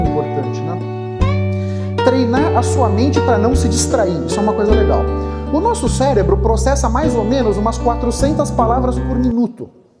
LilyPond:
<<
  \new Staff \with { instrumentName = "Resonator guitar played with a steel bar" } { \time 12/8 \key g \major \tempo 4. = 51 fis''4. d''4 bes'8 a'4 bes'4. a'8 | g'2 r1 | }
  \new Staff \with { instrumentName = "Steel-string acoustic guitar" } { \time 12/8 \key g \major << { <d' fis'>8 fis'8 fis'2 <d' fis'>8 fis'8 fis'2 | <b d'>8 d'8 d'2 <b d' b'>8 b'8 d'2 | } \\ { d4 r8 d4 r8 d4 r8 d8 e8 fis8 | g,4 r8 g,4 r8 g,4 r8 a,8 b,8 c8 | } >> }
  \new Staff \with { instrumentName = "Upright bass" } { \clef bass \time 12/8 \key g \major a,4. g,4. fis,4. e,4. | d,4. c,4. b,,4. c,4. | }
>>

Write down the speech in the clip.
importante, né? Treinar a sua mente para não se distrair, isso é uma coisa legal. O nosso cérebro processa mais ou menos umas 400 palavras por minuto.